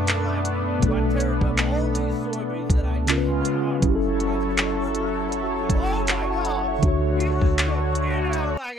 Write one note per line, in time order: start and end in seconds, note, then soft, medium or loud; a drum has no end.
0.00 0.79 F#2 loud
0.00 0.77 B2 medium
0.00 0.78 A3 medium
0.00 3.04 A3 medium
0.00 3.79 B3 medium
0.00 0.80 D4 medium
0.00 3.03 D4 medium
0.00 0.81 B4 medium
0.07 clap loud
0.07 closed hi-hat medium
0.45 closed hi-hat medium
0.79 1.40 B1 loud
0.79 3.02 B2 medium
0.79 3.03 A3 medium
0.79 kick loud
0.79 closed hi-hat medium
0.86 3.05 D4 medium
0.86 3.07 A4 medium
1.20 closed hi-hat medium
1.41 2.14 B1 medium
1.41 kick medium
1.57 clap loud
1.57 closed hi-hat medium
1.95 closed hi-hat medium
2.33 closed hi-hat medium
2.70 3.42 C#2 medium
2.70 kick loud
2.70 closed hi-hat medium
3.07 3.82 C#3 medium
3.07 3.82 G#3 medium
3.07 3.81 C#4 medium
3.07 3.82 F4 medium
3.07 3.84 F4 medium
3.07 clap loud
3.07 closed hi-hat medium
3.11 3.17 A#4 medium
3.18 3.88 B4 medium
3.45 closed hi-hat medium
3.79 5.66 F#1 loud
3.79 6.77 F#3 medium
3.79 6.80 F#3 medium
3.79 6.79 C#4 medium
3.79 6.80 E4 medium
3.79 6.80 A4 medium
3.79 8.57 C#5 medium
3.79 kick loud
3.79 closed hi-hat medium
3.85 6.80 E4 medium
3.85 3.93 G4 medium
3.95 6.85 A4 medium
4.20 closed hi-hat medium
4.57 clap loud
4.57 closed hi-hat medium
4.95 closed hi-hat medium
5.32 closed hi-hat medium
5.70 6.78 F#1 medium
5.70 kick medium
5.70 closed hi-hat medium
6.07 clap loud
6.07 closed hi-hat medium
6.30 6.45 F#5 medium
6.30 6.45 A5 medium
6.45 6.66 F#5 medium
6.45 closed hi-hat medium
6.68 6.87 C#5 medium
6.68 7.03 E5 medium
6.79 8.57 D3 medium
6.79 8.57 D4 medium
6.83 7.40 D2 loud
6.83 8.57 D3 medium
6.83 8.57 A3 medium
6.83 8.57 F#4 medium
6.83 kick loud
6.83 closed hi-hat medium
6.88 8.57 C#5 medium
7.20 closed hi-hat medium
7.42 8.57 D2 medium
7.42 kick medium
7.58 clap loud
7.58 closed hi-hat medium
7.95 closed hi-hat medium
8.33 closed hi-hat medium